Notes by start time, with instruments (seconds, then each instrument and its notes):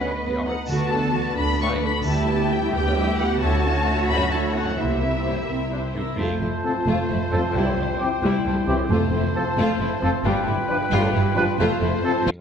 Already playing: double bass section D2, cello section B4, violin section B4 D#5
0.23 viola section B3
0.45 viola section D#4, violin section F#5
0.68 double bass section D2, timpani D3, viola section A3 F#4, cello section F#4, violin section B4 D5 A5
0.92 viola section B3 D4, cello section A4, violin section A4 B4
1.14 viola section A3 F#4, cello section F#4, violin section B4 D5
1.37 double bass section D2, viola section B3 D4, cello section D4, violin section A4 B4 B5
1.60 viola section A3 F#4, violin section B4 D5 C#6
1.83 viola section B3 D4, violin section A4 B4 B5
2.05 double bass section D2, timpani D3, viola section G3 E4, cello section E4, violin section G4 E5 A5
2.29 viola section B3 G4, violin section B4 G5
2.50 viola section G3 E4, violin section G4 E5 G5
2.73 double bass section D2, viola section B3 G4, cello section G4, violin section B4 G5
2.96 viola section G3 E4, violin section G4 E5
3.19 viola section B3 G4, violin section B4 F#5 G5
3.41 double bass section D2, viola section E4, cello section F#4, violin section C#5 E5 A5
3.45 viola section A3
3.65 viola section C#4, violin section A4 C#5
3.87 viola section A3 E4, violin section C#5 E5
4.09 double bass section D2, viola section C#4, violin section A4 C#5 B5
4.31 viola section A3 E4, violin section C#5 E5 A5
4.55 viola section C#4, violin section A4 C#5 F#5
4.77 double bass section C2, viola section A#3 G4, cello section E4, violin section C5 E5
5.01 viola section C4 E4, violin section A#4 E5
5.26 viola section A#3 G4, violin section C5
5.48 double bass section C2, viola section C4, violin section A#4 E5
5.72 viola section D4, violin section C5
5.94 viola section E4, violin section A#4 E5
6.16 double bass section F1, cello section F2, viola section A3, clarinet F4, violin section F4 C5, oboe C5, flute A5
6.40 double bass section F1, cello section F2, viola section A3, violin section E4
6.64 french horn section F3 C4, trumpet A4
6.86 double bass section F1, cello section F2, viola section A3, violin section F4
7.09 double bass section F1, cello section F2, viola section A3, violin section E4
7.31 double bass section F1, cello section F2, french horn section F3 C4, viola section A3, violin section F4, trumpet A4
7.54 double bass section C2, cello section C2, viola section G3, violin section E4, flute G5
7.77 double bass section C2, cello section C2, viola section G3, violin section D4
8.00 french horn section E3 C4, trumpet G4
8.22 double bass section C2, cello section C2, viola section G3, clarinet E4, violin section E4
8.45 double bass section C2, cello section C2, viola section G3, violin section D4
8.67 double bass section C2, cello section C2, french horn section E3 C4, viola section G3, violin section E4, trumpet G4
8.89 double bass section F1, cello section F2, timpani F2, viola section A3, clarinet F4, violin section F4 C5, oboe C5, flute A5
9.12 double bass section F1, cello section F2, viola section A3, violin section E4
9.35 french horn section F3 C4, trumpet A4
9.57 double bass section F1, cello section F2, viola section A3, violin section F4
9.80 double bass section F1, cello section F2, viola section A3, violin section E4
10.01 double bass section F1, cello section F2, french horn section F3 C4, viola section A3, violin section F4, trumpet A4
10.24 double bass section G1, cello section G2, viola section G3, violin section F4 B4, oboe B4, flute G5
10.46 double bass section G1, cello section G2, viola section G3, violin section E4
10.68 french horn section F3 D4, trumpet B4
10.91 double bass section G1, cello section G2, viola section G3, violin section F4
11.14 double bass section G1, cello section G2, viola section G3, violin section E4
11.35 double bass section G1, cello section G2, french horn section F3 D4, viola section G3, violin section F4, trumpet B4
11.59 double bass section F1, cello section F2, viola section A3, violin section F4 C5, clarinet F4, oboe C5, flute A5
11.81 double bass section F1, cello section F2, viola section A3, violin section E4
12.03 french horn section F3 C4, trumpet A4
12.26 double bass section F1, cello section F2, viola section A3, violin section F4